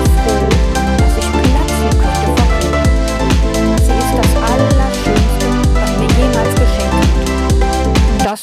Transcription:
Already playing: detuned saw bass C2, string section C3 C4 E4 G4
0.05 felt piano E3 G3 C4 G4, kick, closed hi-hat, ride
0.17 detuned saw bass C2, supersaw synth G3 C4 E4 C5 G5, grand piano G5, closed hi-hat
0.29 open hi-hat
0.40 felt piano E3 G3 C4 A4, closed hi-hat
0.52 detuned saw bass C2, supersaw synth G3 C4 E4 C5 A5, grand piano A5, kick, cross-stick, snare, closed hi-hat, ride
0.64 closed hi-hat
0.75 detuned saw bass C2, felt piano E3 G3 C4 G4, supersaw synth G3 C4 E4 C5 G5, grand piano G5, open hi-hat
0.87 detuned saw bass C2, supersaw synth G3 C4 E4 C5 G5, grand piano G5, closed hi-hat
0.98 detuned saw bass D2, string section D3 D4 F4 A4, felt piano F3 A3 D4 A4, supersaw synth A3 D4 F4 D5 F5, grand piano F5, kick, closed hi-hat, ride
1.10 closed hi-hat
1.22 open hi-hat
1.33 detuned saw bass D2, felt piano F3 A3 D4 G4, supersaw synth A3 D4 F4 D5 A5, grand piano A5, closed hi-hat
1.45 kick, snare, closed hi-hat, ride
1.56 felt piano F3 A3 D4 A4, closed hi-hat
1.68 detuned saw bass D2, supersaw synth A3 D4 F4 D5 F5, grand piano F5, open hi-hat
1.80 closed hi-hat
1.91 felt piano F3 A3 D4 A4, kick, closed hi-hat, ride
2.03 detuned saw bass D2, supersaw synth A3 D4 F4 D5 G5, grand piano G5, closed hi-hat
2.15 open hi-hat
2.26 felt piano F3 A3 D4 B4, closed hi-hat
2.38 detuned saw bass D2, supersaw synth A3 D4 F4 D5 A5, grand piano A5, kick, snare, closed hi-hat, ride
2.50 detuned saw bass D2, supersaw synth A3 D4 F4 D5 E5, grand piano E5, closed hi-hat
2.61 felt piano F3 A3 D4 A4, open hi-hat
2.73 detuned saw bass D2, supersaw synth A3 D4 F4 D5 E5, grand piano E5, cross-stick, closed hi-hat
2.84 detuned saw bass A1, felt piano E3 A3 C4 A4, supersaw synth A3 C4 E4 C5 E5, string section A3 C4 E4, grand piano E5, kick, closed hi-hat, ride
2.96 closed hi-hat
3.08 open hi-hat
3.19 detuned saw bass A1, felt piano E3 A3 C4 G4, supersaw synth A3 C4 E4 C5 A5, grand piano A5, closed hi-hat
3.31 kick, snare, closed hi-hat, ride
3.42 felt piano E3 A3 C4 A4, closed hi-hat
3.54 detuned saw bass A1, supersaw synth A3 C4 E4 C5 E5, grand piano E5, open hi-hat
3.66 closed hi-hat
3.77 felt piano E3 A3 C4 A4, kick, closed hi-hat, ride
3.89 detuned saw bass A1, supersaw synth A3 C4 E4 C5 G5, grand piano G5, closed hi-hat
4.01 open hi-hat
4.12 felt piano E3 A3 C4 B4, closed hi-hat
4.24 detuned saw bass A1, supersaw synth A3 C4 E4 C5 A5, grand piano A5, kick, cross-stick, snare, closed hi-hat, ride
4.36 detuned saw bass A1, supersaw synth A3 C4 E4 C5 D5, grand piano D5, closed hi-hat
4.47 felt piano E3 A3 C4 A4, open hi-hat
4.59 detuned saw bass A2, supersaw synth A3 C4 E4 C5 D5, grand piano D5, closed hi-hat
4.70 detuned saw bass G1, felt piano D3 G3 B3 G4, supersaw synth G3 B3 D4 B4 D5, string section B3 D4 G4, grand piano D5, kick, closed hi-hat, ride
4.82 closed hi-hat
4.94 open hi-hat
5.05 detuned saw bass G1, felt piano D3 G3 B3 F4, supersaw synth G3 B3 D4 B4 F5, grand piano F5, closed hi-hat
5.17 kick, snare, closed hi-hat, ride
5.28 felt piano D3 G3 B3 G4, closed hi-hat
5.40 detuned saw bass G1, supersaw synth G3 B3 D4 B4 D5, grand piano D5, open hi-hat
5.52 closed hi-hat
5.63 felt piano D3 G3 B3 G4, kick, closed hi-hat, ride
5.75 detuned saw bass G1, supersaw synth G3 B3 D4 B4 E5, grand piano E5, closed hi-hat
5.87 open hi-hat
5.98 felt piano D3 G3 B3 A4, closed hi-hat
6.10 detuned saw bass G1, supersaw synth G3 B3 D4 B4 F5, grand piano F5, kick, snare, closed hi-hat, ride
6.22 detuned saw bass G1, supersaw synth G3 B3 D4 B4 D5, grand piano D5, closed hi-hat
6.33 felt piano D3 G3 B3 G4, open hi-hat
6.45 detuned saw bass G2, supersaw synth G3 B3 D4 B4 D5, grand piano D5, cross-stick, closed hi-hat
6.56 detuned saw bass C2, string section C3 C4 E4, felt piano E3 G3 C4 G4, supersaw synth G3 C4 E4 C5 E5, grand piano E5, kick, closed hi-hat, ride
6.68 closed hi-hat
6.80 open hi-hat
6.91 detuned saw bass C2, felt piano E3 G3 C4 E4, supersaw synth G3 C4 E4 C5 A5, grand piano A5, closed hi-hat
7.03 kick, snare, closed hi-hat, ride
7.14 felt piano E3 G3 C4 G4, closed hi-hat
7.26 detuned saw bass C2, supersaw synth G3 C4 E4 C5 E5, grand piano E5, open hi-hat
7.38 closed hi-hat
7.49 felt piano E3 G3 C4 G4, kick, closed hi-hat, ride
7.61 detuned saw bass C2, supersaw synth G3 C4 E4 C5 G5, grand piano G5, cross-stick, closed hi-hat
7.73 open hi-hat
7.84 felt piano E3 G3 C4 A4, closed hi-hat
7.96 detuned saw bass C2, supersaw synth G3 C4 E4 C5 A5, grand piano A5, kick, cross-stick, snare, closed hi-hat, high tom, ride
8.08 closed hi-hat, high tom
8.19 detuned saw bass C2, felt piano E3 G3 C4 G4, supersaw synth G3 C4 E4 C5 G5, grand piano G5, open hi-hat, mid tom

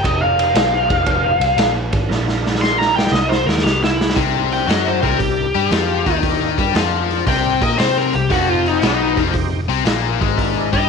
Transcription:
0.03 picked electric bass F1, tonewheel organ D#4 G4 A4, lead electric guitar D#5, kick, ride
0.22 lead electric guitar F5
0.39 tonewheel organ D#4 G4 C5, ride
0.55 picked electric bass B1, snare, ride
0.90 picked electric bass F1, kick, ride
1.06 picked electric bass F1, kick, ride
1.40 picked electric bass C2, ride
1.57 picked electric bass A#1, snare, ride
1.93 picked electric bass G#1, kick, ride
2.08 picked electric bass A#1, tonewheel organ D4 E4 A#4, snare
2.29 snare
2.41 tonewheel organ D4 E4 A#4
2.46 snare
2.55 snare
2.61 lead electric guitar C6, snare
2.78 lead electric guitar A#5, snare
2.96 lead electric guitar G5, snare
3.07 snare
3.12 picked electric bass C2, lead electric guitar D#5, snare
3.29 lead electric guitar C5, snare
3.46 picked electric bass D#2, lead electric guitar A#4, snare
3.58 snare
3.63 picked electric bass C2, lead electric guitar G4, snare
3.83 lead electric guitar E4, snare
4.01 snare
4.10 snare
4.16 picked electric bass C2, overdriven electric guitar C3 C4, tonewheel organ D4 E4 A#4, kick, open hi-hat
4.51 tonewheel organ D4 E4 A#4, lead electric guitar G5, open hi-hat
4.68 picked electric bass F#2, overdriven electric guitar F#3 F#4, lead electric guitar D#5, snare, open hi-hat
4.88 lead electric guitar C5
5.02 picked electric bass C2, overdriven electric guitar C3 C4, lead electric guitar A#4, kick, open hi-hat
5.18 picked electric bass C2, overdriven electric guitar C3, lead electric guitar G4, kick, open hi-hat
5.55 picked electric bass G2, overdriven electric guitar G3 G4, open hi-hat
5.70 picked electric bass F2, overdriven electric guitar F3 F4, snare, open hi-hat
6.06 picked electric bass D#2, overdriven electric guitar D#3 D#4, kick, open hi-hat
6.23 tonewheel organ D4 E4 G4, kick, open hi-hat
6.57 picked electric bass G2, overdriven electric guitar G3 G4, tonewheel organ D4 A#4, kick, open hi-hat
6.74 picked electric bass F2, overdriven electric guitar F3 F4, snare, open hi-hat
7.11 open hi-hat
7.26 picked electric bass C2, overdriven electric guitar C3 C4, lead electric guitar G5, kick, open hi-hat
7.61 picked electric bass A#2, overdriven electric guitar A#3 A#4, lead electric guitar D#5, kick, open hi-hat
7.78 picked electric bass C3, overdriven electric guitar C4 C5, lead electric guitar C5, snare, open hi-hat
7.98 lead electric guitar A#4
8.13 picked electric bass C2, overdriven electric guitar C3, lead electric guitar G4, open hi-hat
8.30 picked electric bass F1, overdriven electric guitar F2 F3, tonewheel organ D#4 G4 A4, lead electric guitar F#4, kick, open hi-hat
8.49 lead electric guitar F4
8.64 tonewheel organ D#4 G4 C5, lead electric guitar D#4, open hi-hat
8.82 picked electric bass B1, overdriven electric guitar B2 B3, snare, open hi-hat
8.86 lead electric guitar D#4
9.17 picked electric bass F1, overdriven electric guitar F2 F3, kick, open hi-hat
9.33 picked electric bass F1, overdriven electric guitar F2, kick, open hi-hat
9.68 picked electric bass C2, overdriven electric guitar C3 C4, open hi-hat
9.85 picked electric bass A#1, overdriven electric guitar A#2 A#3, snare, open hi-hat
10.21 picked electric bass G#1, overdriven electric guitar G#2 G#3, kick, open hi-hat
10.36 tonewheel organ D4 E4 A#4, kick, open hi-hat
10.73 picked electric bass G2, overdriven electric guitar G3 G4, tonewheel organ D4 A#4, lead electric guitar D#5, kick, open hi-hat

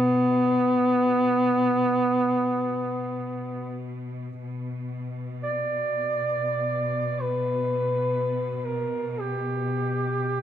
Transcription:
Already playing: string section B2, duduk B3
4.41 string section B2
5.43 duduk D5
7.22 duduk B4
8.54 duduk B4
8.65 duduk A#4
9.11 duduk A#4
9.20 duduk G4

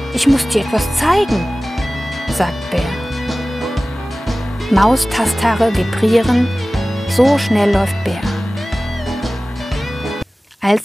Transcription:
Already playing: fingered electric bass C#2, honky-tonk piano B3 D4 E4 G#4 D5, lead electric guitar A#4
0.12 overdriven electric guitar E2 C#3, closed hi-hat
0.29 fingered electric bass D2, overdriven electric guitar E2 B2, kick, snare, closed hi-hat
0.61 overdriven electric guitar E2 B2, closed hi-hat
0.66 lead electric guitar G#5
0.77 fingered electric bass E1, overdriven electric guitar E2 B2, honky-tonk piano B3 D4 E4 G#4 B4, kick, closed hi-hat
1.11 overdriven electric guitar E2 B2, closed hi-hat
1.28 fingered electric bass B1, overdriven electric guitar E2 B2, snare, closed hi-hat
1.61 overdriven electric guitar E2 B2, lead electric guitar G5, snare, closed hi-hat
1.77 fingered electric bass D2, overdriven electric guitar E2 C#3, kick, closed hi-hat
1.82 lead electric guitar E5
2.11 overdriven electric guitar E2 C#3, lead electric guitar E5, closed hi-hat
2.27 fingered electric bass C#2, overdriven electric guitar E2 B2, lead electric guitar D5, kick, snare, closed hi-hat
2.61 overdriven electric guitar E2 B2, closed hi-hat
2.77 fingered electric bass D2, overdriven electric guitar E2 B2, honky-tonk piano B3 D4 E4 G#4 B4, kick, closed hi-hat
2.82 lead electric guitar B4
3.10 fingered electric bass C#2, overdriven electric guitar E2 B2, closed hi-hat
3.26 fingered electric bass D2, overdriven electric guitar E2 B2, snare, closed hi-hat
3.59 overdriven electric guitar E2 B2, honky-tonk piano B3 D4 E4 G#4 B4, harmonica D5, closed hi-hat
3.76 fingered electric bass C#2, overdriven electric guitar E2 C#3, harmonica B4, kick, closed hi-hat
3.97 harmonica G4
4.10 overdriven electric guitar E2 C#3, harmonica E4, closed hi-hat
4.26 fingered electric bass G#1, overdriven electric guitar E2 B2, kick, snare, closed hi-hat
4.58 overdriven electric guitar E2 B2, lead electric guitar A4, closed hi-hat
4.75 fingered electric bass A1, overdriven electric guitar A2 E3, honky-tonk piano A3 C#4 E4 G4 A4, kick, closed hi-hat
5.09 overdriven electric guitar A2 E3, closed hi-hat
5.24 fingered electric bass E2, overdriven electric guitar A2 E3, snare, closed hi-hat
5.29 lead electric guitar G#4
5.56 overdriven electric guitar A2 E3, lead electric guitar G4, closed hi-hat
5.73 fingered electric bass G2, overdriven electric guitar A2 F#3, kick, closed hi-hat
6.06 overdriven electric guitar A2 F#3, lead electric guitar F#4, closed hi-hat
6.23 fingered electric bass F#2, overdriven electric guitar A2 E3, kick, snare, closed hi-hat
6.28 lead electric guitar B4
6.56 overdriven electric guitar A2 E3, closed hi-hat
6.73 fingered electric bass G2, overdriven electric guitar A2 E3, honky-tonk piano A3 C#4 E4 G4 A4, kick, closed hi-hat
6.77 lead electric guitar C#5
7.06 fingered electric bass F#2, overdriven electric guitar A2 E3, closed hi-hat
7.10 lead electric guitar E5
7.23 fingered electric bass G2, overdriven electric guitar A2 E3, snare, closed hi-hat
7.57 overdriven electric guitar A2 E3, closed hi-hat
7.72 fingered electric bass F#2, overdriven electric guitar A2 F#3, kick, closed hi-hat
8.04 overdriven electric guitar A2 F#3, closed hi-hat
8.22 fingered electric bass G2, overdriven electric guitar A2 E3, kick, snare, closed hi-hat
8.55 overdriven electric guitar A2 E3, lead electric guitar E5, closed hi-hat
8.71 fingered electric bass E1, overdriven electric guitar E2 B2, kick, closed hi-hat
9.02 overdriven electric guitar E2 B2, honky-tonk piano G#3 B3, lead electric guitar D5, closed hi-hat
9.07 honky-tonk piano D4 E4 G#4
9.21 fingered electric bass B1, overdriven electric guitar E2 B2, snare, closed hi-hat
9.54 overdriven electric guitar E2 B2, closed hi-hat
9.60 lead electric guitar D5
9.71 fingered electric bass D2, overdriven electric guitar E2 C#3, kick, closed hi-hat
9.76 lead electric guitar B4
10.03 overdriven electric guitar E2 C#3, honky-tonk piano G#3 B3 D4 E4 G#4, closed hi-hat

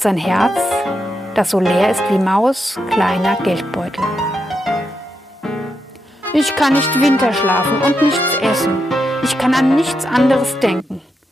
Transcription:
0.24 upright piano A#2 G#3 C#4
0.40 upright piano G4 G5
0.56 upright piano F4 A#4 C#5 F5
0.71 upright piano G#4 C#5 F5 G#5
0.85 upright piano A2 G3 C#4
1.64 upright piano G#2 G3 C4 G#4 C5 D#5 G#5
1.81 upright piano G4 C5 D#5 G5
1.98 upright piano G#4 C5 D#5 G#5
2.76 upright piano G2 F3 A#3
2.92 upright piano A4 A5
3.08 upright piano G4 A#4 C#5 G5
3.24 upright piano A#4 F5 G5 A#5
3.39 upright piano C3 E3 A#3
3.98 upright piano F2 B5
4.02 upright piano D#3 G#3 C6
4.18 upright piano A#5
4.34 upright piano G5
4.50 upright piano F#5
4.66 upright piano F2 D#3 G#3 F5
5.43 upright piano A#2 D3 G#3
6.24 trumpet section F4 G#4
6.38 trumpet section D#4 G4
6.70 upright piano D#3 D#4 D#5, trumpet section G4 A#4
7.02 upright piano G3 G4 A#4
7.18 upright piano G3 G4 A#4, trumpet section G4 C5
7.33 upright piano G3 G4 A#4, trumpet section A#4 D5
7.65 upright piano C#3 C#4 C#5
7.80 upright piano C#3 C#4 C#5, trumpet section A#4 C#5
7.97 trumpet section C5 D#5
8.12 upright piano F3 F4 G4, trumpet section C#5 F5
8.29 trumpet section C#5 F5
8.44 upright piano C3 C4 C5, trumpet section A#4 C#5
8.60 upright piano E3 E4 G4
8.91 upright piano C3 C4 C5
9.23 upright piano C3 C4 C5
9.55 upright piano D#3 D#4 F4
9.70 upright piano D#3 D#4 F4
9.86 upright piano D#3 D#4 F4
10.18 upright piano C#3 C#4 C#5
10.32 upright piano C#3 C#4 C#5
10.64 upright piano E3 E4 G#4

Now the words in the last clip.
sein Herz, das so leer ist wie Maus kleiner Geldbeutel. Ich kann nicht Winter schlafen und nichts essen. Ich kann an nichts anderes denken.